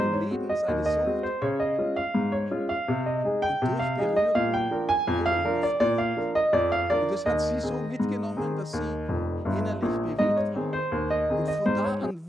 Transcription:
Already playing: G#2 C5
0.13 C#5
0.31 G#3 C4 F#4
0.49 D#5
0.68 D#2
0.86 D#5
1.05 G#3 C4 F#4
1.23 C5
1.42 C#3 C#5
1.60 D#5
1.78 G#3 C#4 F4
1.96 F5
2.15 G#2
2.32 C#5
2.51 G#3 C#4 F4
2.69 F5
2.88 C3
3.06 D#5
3.25 G#3 D#4 G#4
3.42 G5
3.62 C3
3.79 F5
3.98 G#3 D#4 G#4
4.16 D#5
4.35 A#2 F5
4.54 G5
4.71 F3 D4 A#4
4.89 G#5
5.07 F2
5.26 F5
5.44 F3 D4 A#4
5.63 D5
5.80 A#2 D5
5.98 F5
6.17 F3 D4 A#4
6.35 D#5
6.53 F2 D5
6.72 F5
6.90 F3 D4 A#4 D5
7.26 D#2 D#5
7.63 D#3 C4 G#4
8.00 G#2
8.36 D#3 C4 G#4
8.73 D#2
9.08 F1 F2
9.45 G1 G2
9.82 A#1 A#2
10.19 G#2 D#5
10.37 C#5
10.55 D#3 C4 G#4
10.73 C5
10.92 D#2
11.10 D#5
11.30 D#3 C4 G#4
11.48 D#5
11.66 G#2 C5
11.84 C#5
12.02 F#3 C4 G#4

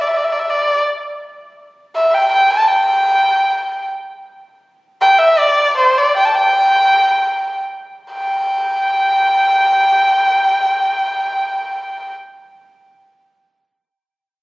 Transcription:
0.01 D5
0.08 E5
0.16 D5
0.24 E5
0.32 D5
0.40 E5
0.49 D5
1.96 E5
2.14 G5
2.32 G5
2.51 A5
2.68 G5
5.02 G5
5.18 E5
5.39 D5
5.78 C5
5.98 D5
6.17 G5
6.25 A5
6.36 G5
8.13 G5

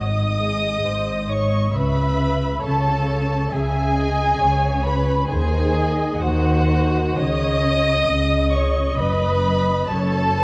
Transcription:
Already playing: G#1 G#2 D#5 D#6
0.42 G#4
0.85 G#1 G#2 C5
1.30 C#5 D#5 C#6
1.74 C#2 C#3 B4 E5 B5
2.62 C#2 C#3 A4 C#5 A5
3.52 C#2 C#3 G#4 E5 G#5
3.97 D#5
4.40 C#2 C#3 C#5
4.85 B4 B5
5.28 D#2 D#3 G#4 C5 G#5
5.77 D#5
6.20 D#2 D#3 F#4 C5 F#5
7.17 C#2 C#3 C#5 D#5 D#6
8.08 C#2 C#3 D#5
8.53 C#5 C#6
8.98 F#1 F#2 B4 B5
9.90 F#1 F#2 A4 C#5 A5
10.39 B4

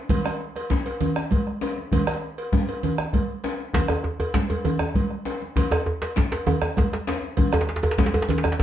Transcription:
0.09 bombo low, cowbell, high conga, low conga, djembe bass
0.24 bombo rim, cowbell, djembe slap, djembe tone
0.56 bombo rim, cowbell, high conga
0.70 bombo low, djembe slap, high conga, djembe tone
0.86 cowbell
1.01 cowbell, djembe bass, low conga
1.16 bombo rim, djembe slap, djembe tone
1.31 bombo low, cowbell, high conga
1.47 bombo rim, djembe slap
1.61 cowbell, djembe slap, djembe tone
1.78 high conga
1.92 bombo low, cowbell, high conga, djembe bass, low conga
2.07 bombo rim, cowbell, djembe slap, djembe tone, high conga
2.38 cowbell
2.52 bombo low, djembe slap, djembe tone, high conga
2.69 cowbell, djembe slap, high conga
2.83 cowbell, low conga, djembe bass
2.98 bombo rim, djembe slap, djembe tone
3.13 bombo rim, bombo low, cowbell, high conga
3.44 bombo rim, cowbell, djembe slap, djembe tone
3.59 djembe slap
3.74 bombo low, cowbell, djembe slap, high conga, djembe bass, low conga
3.88 bombo rim, cowbell, djembe slap, djembe tone
4.04 djembe tone
4.20 bombo rim, cowbell, djembe tone, high conga
4.34 bombo low, djembe slap, djembe tone, high conga
4.50 cowbell, djembe tone
4.65 cowbell, djembe tone, low conga, djembe bass
4.79 bombo rim, djembe slap, djembe tone
4.95 bombo low, cowbell, high conga
5.11 bombo rim
5.25 cowbell, djembe slap, djembe tone
5.42 high conga
5.56 bombo low, cowbell, high conga, djembe bass, low conga
5.71 bombo rim, cowbell, djembe slap, djembe tone
5.86 djembe tone
6.02 bombo rim, cowbell, djembe slap, high conga
6.16 bombo low, djembe slap, djembe tone, high conga
6.32 cowbell, djembe slap
6.47 cowbell, djembe tone, low conga, djembe bass
6.62 bombo rim, djembe slap, djembe tone
6.77 bombo low, cowbell, djembe slap, high conga
6.92 bombo rim, djembe slap
7.07 cowbell, djembe slap, djembe tone
7.23 high conga
7.37 bombo low, cowbell, high conga, low conga, djembe bass
7.52 bombo rim, cowbell, djembe slap, djembe tone
7.61 djembe slap
7.69 djembe slap
7.76 djembe slap
7.83 bombo rim, cowbell, high conga, djembe tone
7.91 djembe slap
7.98 bombo low, djembe slap, high conga, djembe tone
8.06 djembe slap
8.14 cowbell, djembe tone
8.22 djembe slap
8.28 cowbell, djembe slap, djembe bass, low conga
8.38 djembe slap
8.43 bombo rim, djembe slap, djembe tone
8.52 djembe slap

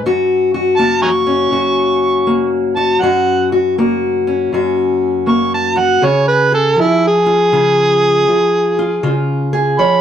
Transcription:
Already playing: F#4
0.06 F#2 F#4
0.54 F#4
0.77 A#3 F#4 A5
1.02 G#5 A#5 C#6
1.27 C#4
1.51 F#2 F#4
2.27 A#3
2.76 F#4 A5
3.01 F#2 F#4 F#5
3.52 F#4
3.78 A#3 F#4
4.27 C#4
4.53 F#2 F#4
5.27 A#3 C#6
5.54 A5
5.76 F#4 F#5
6.02 C#3 G#4 C#5
6.28 B4
6.52 G#4 A4
6.76 F3
6.81 E4
7.08 G#4
7.26 F4
7.52 C#3 F4
8.28 F3
8.79 F4
9.03 C#3 F4
9.53 G#4
9.79 F3 C#5 B5

